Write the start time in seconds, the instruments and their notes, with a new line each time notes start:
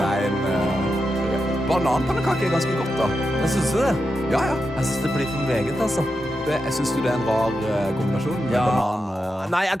Already playing: grand piano C2 E4 G4, double bass section C2, cello section C3, viola section E3, french horn section G3 C4, clarinet C5, violin section C6
0.03 viola section G3, grand piano C4, violin section D4 C5, oboe G5
0.29 grand piano G4
0.51 grand piano E3, oboe F5
0.77 grand piano G4
0.98 viola section E3 G3, grand piano C4, violin section C4, oboe E5
1.21 grand piano G4
1.45 viola section F3, grand piano E4
1.69 grand piano G4
1.90 grand piano C2, double bass section C2, cello section C3, french horn section E3 C4, viola section E3 A3, violin section C4 C5 E6, oboe C5
1.95 clarinet E5
2.16 grand piano E4
2.39 viola section G3, grand piano C4, oboe D5
2.62 grand piano G4
2.86 viola section E3 G3, grand piano C4, violin section C5 G6, oboe E5, clarinet G5
3.10 grand piano G4
3.34 viola section A3, grand piano E4, oboe D5
3.57 grand piano G4
3.81 viola section G3, grand piano C4, violin section D4 A#4, oboe E5
4.04 grand piano G4
4.29 grand piano E4, violin section C5
4.53 grand piano G4
4.76 grand piano C2, double bass section C2, cello section C3, timpani C3, viola section G3, french horn section C4 E4, violin section C4 E6, clarinet E5
5.01 timpani C3, grand piano E4
5.08 timpani C3
5.22 timpani C3, grand piano C4
5.26 viola section G3
5.49 grand piano G4
5.60 timpani C3
5.67 timpani C3
5.74 timpani C3, viola section F3, grand piano C4, oboe C5, violin section C5 C6, clarinet C5
5.78 violin section C4
5.83 timpani C3
5.91 timpani C3
5.97 grand piano G4
6.07 timpani C3
6.14 timpani C3
6.21 timpani C3, grand piano E4
6.25 timpani C3, viola section E3
6.36 timpani C3
6.44 timpani C3, grand piano G4
6.51 timpani C3
6.58 timpani C3
6.67 timpani C3
6.73 viola section E3, grand piano C4, violin section D4 A5, clarinet A4
6.83 timpani C3
6.90 timpani C3
6.98 grand piano G4
7.05 timpani C3
7.14 timpani C3
7.22 timpani C3, violin section C4, grand piano E4
7.38 timpani C3
7.45 timpani C3, grand piano G4
7.54 timpani C3
7.62 timpani C3
7.70 timpani C3
7.75 grand piano C2, double bass section C2, cello section C3, timpani C3, french horn section E3 C4, viola section E3 G3, violin section C4 C5 G5, clarinet G4, oboe E5
7.86 timpani C3
7.94 timpani C3
8.02 timpani C3, grand piano E4
8.11 timpani C3
8.19 timpani C3
8.29 grand piano C4
8.35 timpani C3
8.43 timpani C3
8.51 timpani C3, grand piano G4
8.60 timpani C3
8.67 timpani C3
8.76 timpani C3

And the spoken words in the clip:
rein uh, re Bananpannekake er ganske godt, da. Jeg syns du det? Ja, ja. Jeg syns det blir for meget, altså. Det, jeg Syns du det er en rar eh, kombinasjon med banan og Nei, jeg